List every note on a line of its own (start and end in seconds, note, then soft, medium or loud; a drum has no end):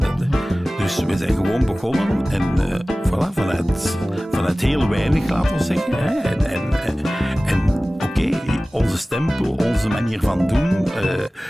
0.01 0.15 F1 loud
0.01 0.18 F3 medium
0.01 0.12 D4 loud
0.01 0.12 B4 loud
0.01 0.12 D5 loud
0.01 kick loud
0.01 closed hi-hat medium
0.01 muted conga soft
0.18 closed hi-hat soft
0.18 high conga medium
0.33 0.50 G3 loud
0.33 0.50 A3 medium
0.33 0.48 A3 medium
0.33 0.44 A3 medium
0.33 0.48 E4 loud
0.33 0.51 E4 medium
0.33 0.44 G4 medium
0.33 0.51 G4 loud
0.33 0.43 C5 medium
0.33 muted slap bass stroke soft
0.33 kick medium
0.33 closed hi-hat medium
0.49 0.64 F2 medium
0.49 0.56 A3 soft
0.49 0.56 E4 soft
0.49 closed hi-hat medium
0.49 high conga medium
0.65 0.91 A3 medium
0.65 0.72 A3 soft
0.65 0.72 E4 soft
0.65 0.91 G4 medium
0.65 0.91 C5 loud
0.65 muted clean electric guitar stroke soft
0.65 snare loud
0.65 closed hi-hat medium
0.81 0.97 F3 medium
0.81 0.97 A3 medium
0.81 0.97 E4 medium
0.81 0.98 G4 medium
0.81 muted slap bass stroke soft
0.81 closed hi-hat soft
0.81 muted conga soft
0.97 1.12 E2 medium
0.97 1.13 G3 medium
0.97 1.14 A3 medium
0.97 1.14 E4 medium
0.97 muted clean electric guitar stroke soft
0.97 open hi-hat medium
1.13 muted clean electric guitar stroke medium
1.13 closed hi-hat medium
1.13 high conga medium
1.13 low conga medium
1.29 1.43 C2 medium
1.29 1.45 A3 medium
1.29 1.46 E4 medium
1.29 muted clean electric guitar stroke soft
1.29 kick medium
1.29 closed hi-hat medium
1.29 muted conga soft
1.45 1.62 F3 medium
1.45 1.60 A3 medium
1.45 1.61 E4 medium
1.45 1.61 G4 medium
1.45 snare soft
1.45 closed hi-hat soft
1.61 1.75 F2 loud
1.61 1.77 A3 medium
1.61 1.78 E4 medium
1.61 kick loud
1.61 closed hi-hat medium
1.76 muted clean electric guitar stroke soft
1.76 closed hi-hat medium
1.93 2.19 E3 medium
1.93 2.10 A3 medium
1.93 2.19 C4 medium
1.93 2.10 E4 loud
1.93 2.11 G4 medium
1.93 2.19 A4 medium
1.93 snare loud
1.93 closed hi-hat medium
1.93 muted conga soft
1.93 high conga medium
2.09 2.23 C2 medium
2.09 2.25 G3 medium
2.09 2.25 A3 medium
2.09 2.26 E4 medium
2.09 closed hi-hat soft
2.25 2.42 D#1 medium
2.25 muted clean electric guitar stroke soft
2.25 closed hi-hat medium
2.25 low conga medium
2.40 2.55 E1 medium
2.40 2.56 F3 medium
2.40 2.55 A3 medium
2.40 2.54 E4 medium
2.40 2.54 G4 medium
2.40 closed hi-hat medium
2.57 2.71 F1 loud
2.57 2.73 F3 medium
2.57 kick medium
2.57 closed hi-hat medium
2.57 muted conga soft
2.73 closed hi-hat soft
2.73 muted conga soft
2.73 high conga medium
2.88 3.05 G3 loud
2.88 3.06 A3 medium
2.88 3.04 A3 medium
2.88 3.06 E4 loud
2.88 3.04 E4 loud
2.88 3.06 G4 loud
2.88 muted slap bass stroke soft
2.88 closed hi-hat medium
3.05 3.19 F2 medium
3.05 3.12 A3 soft
3.05 3.12 E4 soft
3.05 kick medium
3.05 closed hi-hat soft
3.05 high conga medium
3.21 muted clean electric guitar stroke soft
3.21 snare loud
3.21 closed hi-hat medium
3.21 muted conga soft
3.37 3.53 G3 medium
3.37 3.53 A3 medium
3.37 3.53 E4 medium
3.37 3.54 G4 medium
3.37 muted slap bass stroke soft
3.37 closed hi-hat soft
3.37 high conga medium
3.53 3.67 E2 medium
3.53 3.69 F3 medium
3.53 muted clean electric guitar stroke soft
3.53 open hi-hat medium
3.68 3.85 G3 medium
3.68 3.82 A3 medium
3.68 3.83 E4 medium
3.68 muted clean electric guitar stroke soft
3.68 kick medium
3.68 closed hi-hat medium
3.68 high conga medium
3.68 low conga medium
3.84 3.99 F2 loud
3.84 4.00 A3 medium
3.84 4.02 A3 medium
3.84 4.01 E4 medium
3.84 4.03 E4 medium
3.84 4.03 G4 medium
3.84 closed hi-hat medium
4.00 4.15 G2 medium
4.00 4.17 F3 medium
4.00 snare soft
4.00 closed hi-hat soft
4.16 4.33 A3 medium
4.16 4.33 E4 medium
4.16 muted clean electric guitar stroke soft
4.16 closed hi-hat medium
4.33 4.47 E2 medium
4.33 4.47 A3 medium
4.33 4.47 E4 medium
4.33 4.47 G4 medium
4.33 snare soft
4.33 closed hi-hat medium
4.49 muted clean electric guitar stroke soft
4.49 snare loud
4.49 closed hi-hat medium
4.49 high conga medium
4.64 4.79 F#1 loud
4.64 4.80 G3 medium
4.64 4.81 A3 medium
4.64 4.81 E4 medium
4.64 muted clean electric guitar stroke soft
4.64 kick medium
4.64 muted conga soft
4.80 4.95 G1 medium
4.80 4.97 F3 medium
4.80 4.97 A3 loud
4.80 4.97 E4 medium
4.80 4.96 G4 medium
4.80 closed hi-hat medium
4.80 low conga medium
4.97 5.11 G#1 medium
4.97 5.11 G3 medium
4.97 5.13 A3 medium
4.97 5.13 E4 medium
4.97 muted clean electric guitar stroke soft
4.97 closed hi-hat medium
5.12 5.40 A1 loud
5.12 5.55 G3 medium
5.12 5.55 B3 soft
5.12 5.55 C4 soft
5.12 5.56 D4 medium
5.12 kick loud
5.12 crash medium
5.29 closed hi-hat soft
5.29 high conga medium
5.44 5.61 D4 medium
5.44 5.62 G4 medium
5.44 5.62 C5 loud
5.44 5.77 D5 loud
5.44 kick loud
5.44 closed hi-hat medium
5.60 5.74 E2 medium
5.60 closed hi-hat soft
5.60 high conga medium
5.76 5.86 G3 medium
5.76 5.86 E4 medium
5.76 5.86 C5 medium
5.76 5.93 C5 medium
5.76 muted slap bass stroke soft
5.76 muted clean electric guitar stroke soft
5.76 snare loud
5.76 closed hi-hat medium
5.76 muted conga soft
5.92 6.06 A2 loud
5.92 6.07 D4 medium
5.92 6.08 G4 medium
5.92 6.09 C5 medium
5.92 6.09 D5 medium
5.92 low conga medium
6.07 6.41 E5 medium
6.07 muted clean electric guitar stroke soft
6.07 open hi-hat medium
6.24 6.38 A2 medium
6.24 6.34 G3 medium
6.24 6.34 E4 medium
6.24 6.34 B4 medium
6.24 muted clean electric guitar stroke medium
6.24 closed hi-hat medium
6.24 high conga medium
6.24 low conga medium
6.39 6.69 G3 soft
6.39 6.69 B3 soft
6.39 6.69 C4 soft
6.39 6.69 D4 soft
6.39 7.95 D5 medium
6.39 muted clean electric guitar stroke soft
6.39 kick loud
6.39 closed hi-hat medium
6.39 muted conga soft
6.56 6.72 D4 medium
6.56 6.73 G4 medium
6.56 6.73 C5 medium
6.56 snare soft
6.56 closed hi-hat soft
6.56 muted conga soft
6.72 6.82 G3 loud
6.72 6.82 E4 medium
6.72 6.82 B4 loud
6.72 muted slap bass stroke soft
6.72 muted clean electric guitar stroke soft
6.72 kick loud
6.72 closed hi-hat medium
6.88 7.02 D2 medium
6.88 muted clean electric guitar stroke soft
6.88 snare soft
6.88 closed hi-hat medium
7.04 7.49 G3 medium
7.04 7.25 D4 medium
7.04 7.50 E4 medium
7.04 7.25 G4 medium
7.04 7.50 C5 loud
7.04 7.26 C5 medium
7.04 snare loud
7.04 closed hi-hat medium
7.04 muted conga soft
7.04 high conga medium
7.20 7.34 C2 loud
7.36 7.50 G1 medium
7.36 muted clean electric guitar stroke soft
7.36 closed hi-hat medium
7.36 low conga medium
7.52 7.66 G#1 medium
7.52 7.66 D4 soft
7.52 7.66 G4 medium
7.52 7.65 C5 medium
7.52 closed hi-hat medium
7.67 7.82 A1 loud
7.67 8.10 G3 medium
7.67 8.10 B3 soft
7.67 8.11 C4 medium
7.67 8.11 D4 medium
7.67 kick loud
7.67 closed hi-hat medium
7.67 muted conga soft
7.83 closed hi-hat soft
7.83 muted conga soft
7.83 high conga medium
8.00 8.17 D4 medium
8.00 8.17 G4 medium
8.00 8.18 C5 medium
8.00 closed hi-hat medium
8.15 8.30 C2 medium
8.15 kick medium
8.15 closed hi-hat soft
8.15 high conga medium
8.31 8.42 G3 medium
8.31 8.42 E4 medium
8.31 8.41 B4 medium
8.31 muted slap bass stroke medium
8.31 muted clean electric guitar stroke soft
8.31 snare loud
8.31 closed hi-hat medium
8.31 muted conga soft
8.47 8.62 A1 medium
8.47 8.63 D4 medium
8.47 8.63 G4 medium
8.47 8.64 C5 medium
8.47 closed hi-hat soft
8.47 muted conga soft
8.47 low conga medium
8.64 muted clean electric guitar stroke soft
8.64 open hi-hat medium
8.79 8.94 E2 medium
8.79 8.90 G3 medium
8.79 8.90 E4 medium
8.79 8.90 B4 medium
8.79 muted clean electric guitar stroke soft
8.79 kick medium
8.79 closed hi-hat medium
8.79 high conga medium
8.79 low conga medium
8.96 muted clean electric guitar stroke soft
8.96 closed hi-hat medium
8.96 muted conga soft
9.11 9.27 D4 medium
9.11 9.28 G4 medium
9.11 9.28 C5 medium
9.11 closed hi-hat soft
9.11 muted conga soft
9.27 9.55 C2 medium
9.27 9.38 G3 loud
9.27 9.38 E4 medium
9.27 9.38 B4 loud
9.27 muted clean electric guitar stroke soft
9.27 closed hi-hat medium
9.44 muted clean electric guitar stroke soft
9.44 snare soft
9.44 closed hi-hat medium
9.59 10.05 G3 medium
9.59 10.05 E4 medium
9.59 10.05 B4 loud
9.59 muted clean electric guitar stroke soft
9.59 snare loud
9.59 closed hi-hat medium
9.59 muted conga soft
9.59 high conga medium
9.75 muted clean electric guitar stroke soft
9.75 kick medium
9.75 closed hi-hat soft
9.75 muted conga soft
9.91 10.08 D4 medium
9.91 10.07 G4 medium
9.91 10.06 C5 medium
9.91 closed hi-hat medium
9.91 low conga medium
10.07 muted clean electric guitar stroke soft
10.07 closed hi-hat medium
10.23 10.51 C2 loud
10.23 10.65 E3 medium
10.23 10.66 A3 medium
10.23 10.66 D4 medium
10.23 10.40 C5 medium
10.23 kick loud
10.23 closed hi-hat medium
10.23 muted conga soft
10.39 10.55 E5 medium
10.39 closed hi-hat soft
10.39 muted conga soft
10.39 high conga medium
10.55 10.75 E4 medium
10.55 10.76 A4 loud
10.55 10.76 C5 loud
10.55 11.21 D5 loud
10.55 kick loud
10.55 closed hi-hat medium
10.71 10.85 G2 medium
10.71 closed hi-hat medium
10.71 high conga medium
10.86 10.97 E3 medium
10.86 10.97 C4 medium
10.86 10.98 A4 medium
10.86 muted clean electric guitar stroke soft
10.86 muted slap bass stroke medium
10.86 snare loud
10.86 closed hi-hat medium
11.02 11.17 C3 loud
11.02 11.18 E4 medium
11.02 11.19 A4 medium
11.02 11.20 C5 medium
11.02 closed hi-hat soft
11.02 muted conga soft
11.02 low conga medium
11.19 11.28 C5 medium
11.19 muted clean electric guitar stroke soft
11.19 open hi-hat medium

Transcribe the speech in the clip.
Dat- dus we zijn gewoon begonnen en eh, voilà, vanuit, vanuit heel weinig, laten we zeggen. Hè, en en, eh, en oké, onze stempel, onze manier van doen, eh,